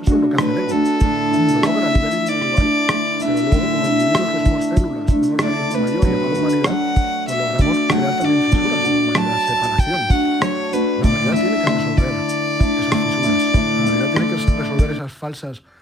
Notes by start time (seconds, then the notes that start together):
0.06 A3 D4 F#4, kick, shaker
0.37 F#3 A3 D4 F#4 B4, cross-stick, shaker
0.69 A3 D4 F#4 A4, shaker
0.85 shaker
1.00 A2 D3 A3 D4 E4, kick, shaker
1.31 A3 D4 E4, shaker
1.49 shaker
1.62 D3 A3 D4 E4 E5, cross-stick, shaker
1.95 kick, shaker
2.11 shaker
2.27 D5, shaker
2.41 cross-stick
2.56 A3 D4 E4, kick, shaker
2.89 D3 A3 D4 E4, cross-stick, shaker
3.20 A3 D4 E4 E5, shaker
3.37 shaker
3.52 A2 D3 A3 D4 E4, kick, shaker
3.83 A3 D4 E4, shaker
4.00 shaker
4.14 D3 A3 D4 E4, cross-stick, shaker
4.45 kick, shaker
4.61 shaker
4.77 kick, shaker
5.08 A3 D4 E4, kick, shaker
5.23 shaker
5.39 D3 A3 D4 E4 D5, cross-stick, shaker
5.71 D4 E4 B4, shaker
5.75 A3
5.87 shaker
6.02 B2 F#3 A3 D4 F#4, kick, shaker
6.34 A3 D4 F#4, shaker
6.49 shaker
6.64 F#3 A3 D4 F#5, cross-stick, shaker
6.69 F#4
6.96 kick, shaker
7.28 E5, shaker
7.58 A3 D4 F#4 D5, kick, shaker
7.74 shaker
7.89 F#3 A3 D4 F#4 F#5, cross-stick, shaker
8.20 A3 D4 F#4, shaker
8.24 D5
8.51 B2 F#3 A3 D4 F#4, kick, shaker
8.84 A3 D4 F#4, shaker
9.14 F#3 A3 D4 A5, cross-stick, shaker
9.47 shaker
9.63 shaker
9.78 G5, kick, shaker
9.94 cross-stick
10.09 A3 D4 F#4 F#5, kick, shaker
10.40 F#3 A3 D4 C#5, cross-stick, shaker
10.71 A3 D4 F#4 B4, shaker
11.02 A2 D3 A3 D4 E4 D5, kick, shaker
11.34 A3 D4 E4 E5, shaker
11.65 D3 A3 D4 E4, cross-stick, shaker
11.97 D5, kick, shaker
12.29 shaker
12.59 A3 D4 E4, kick, shaker
12.91 D3 A3 D4 E4, cross-stick, shaker
13.22 A3 D4 E4, shaker
13.39 shaker
13.53 A2 D3 A3 D4 E4, kick, shaker
13.83 A3 D4 E4, shaker
14.14 D3 A3 D4 E4, cross-stick, shaker
14.47 kick, shaker
14.79 kick, shaker